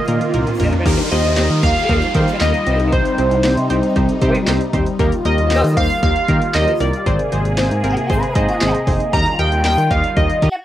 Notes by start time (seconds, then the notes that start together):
Already playing: D#3 A#3 F4 D#5, riser
0.08 A#2 A#3 D#4 F4 A#4, closed hi-hat, mid tom
0.21 closed hi-hat, mid tom
0.34 C2 A#3 D#4 F4 A#4, closed hi-hat, mid tom
0.47 closed hi-hat, mid tom
0.60 A#1 A#3 D#4 F4 A#4, floor tom, open hi-hat
0.73 closed hi-hat, floor tom
0.85 D#2 D#3 G3 A#3 D#4 F4 G4 A#4, kick, closed hi-hat, crash, downlifter
0.98 closed hi-hat
1.11 D#2 A#3 D#4 G4 C5 D#5, closed hi-hat
1.24 D#2, closed hi-hat
1.37 D#2 A#3 D#4 G4 C5, snare, closed hi-hat
1.50 D#3, closed hi-hat
1.63 D#2 A#3 D#4 G4 A#4 F5, kick, closed hi-hat
1.76 closed hi-hat
1.89 D#2 A#3 D#4 G4 A#4, kick, closed hi-hat
2.02 closed hi-hat
2.15 D#3 A#3 D#4 G4 C5, kick, closed hi-hat
2.28 closed hi-hat
2.41 D#2 A#3 D#4 G4 A#4 D#5, snare, clap, closed hi-hat
2.54 closed hi-hat
2.67 C2 C3 C4 D#4 G4 C5, closed hi-hat
2.80 closed hi-hat
2.92 C5, kick, closed hi-hat
3.05 closed hi-hat
3.18 C2 C4 D#4 G4 C5, closed hi-hat
3.31 C2, closed hi-hat
3.44 C2 C4 D#4 G4 C5, snare, closed hi-hat
3.57 C3, closed hi-hat
3.70 C2 C4 D#4 G4 C5, closed hi-hat
3.83 closed hi-hat
3.96 C2 C4 D#4 G4 C5, kick, closed hi-hat
4.09 closed hi-hat
4.21 C3 C4 D#4 G4 C5, kick, closed hi-hat
4.35 closed hi-hat
4.47 C2 C4 D#4 G4 C5, snare, clap, closed hi-hat
4.61 closed hi-hat
4.73 D#2 C4 D#4 G4 C5, kick, closed hi-hat
4.86 closed hi-hat
4.99 D#2 D#3 A#3 D#4 F4 G4 A#4, kick, closed hi-hat
5.12 closed hi-hat
5.25 D#2 A#3 D#4 G4 A#4 D#5, closed hi-hat
5.38 D#2, closed hi-hat
5.51 D#2 A#3 D#4 G4 A#4, snare, closed hi-hat
5.64 D#3, closed hi-hat
5.77 D#2 A#3 D#4 G4 C5 F5, kick, closed hi-hat
5.90 closed hi-hat
6.03 D#2 A#3 D#4 G4 A#4 F5, kick, closed hi-hat
6.16 closed hi-hat
6.28 D#3 A#3 D#4 G4 A#4, kick, closed hi-hat
6.42 closed hi-hat
6.54 D#2 A#3 D#4 G4 A#4 D#5, snare, clap, closed hi-hat
6.68 closed hi-hat
6.80 C2 A#3 D#4 G4 A#4 D5, closed hi-hat
6.93 closed hi-hat
7.06 G#1 C3 A#3 C4 D#4 G#4 C5, kick, closed hi-hat
7.19 closed hi-hat
7.32 G#1 C4 D#4 G#4 C5, closed hi-hat
7.45 G#1, closed hi-hat
7.58 G#1 C4 D#4 G#4 C5, snare, closed hi-hat
7.71 G#2, closed hi-hat
7.84 G#1 C4 D#4 G#4 A#4, closed hi-hat
7.97 closed hi-hat
8.10 G#1 C4 D#4 G#4 C5, kick, closed hi-hat
8.23 closed hi-hat
8.35 G#2 C4 D#4 G#4 C5 D#5, kick, closed hi-hat
8.49 closed hi-hat
8.61 G#1 C4 D#4 G#4 C5, snare, clap, closed hi-hat
8.75 closed hi-hat
8.87 F1 C4 D#4 G#4 C5, kick, open hi-hat
9.00 closed hi-hat
9.13 D#2 D#3 G3 D#4 F4 G4 A#4 D#5 A#5, kick, closed hi-hat
9.26 closed hi-hat
9.39 D#2 D#4 G4 A#4 D#5 G5, closed hi-hat
9.52 D#2, closed hi-hat
9.65 D#2 D#4 G4 A#4 D#5 G5, snare, closed hi-hat
9.78 D#3, closed hi-hat
9.91 D#2 D#4 G4 A#4 D#5 F5, kick, closed hi-hat
10.04 closed hi-hat
10.17 D#2 D#4 G4 A#4 D#5, kick, closed hi-hat
10.30 closed hi-hat
10.42 D#3 D#4 G4 A#4 D#5, kick, closed hi-hat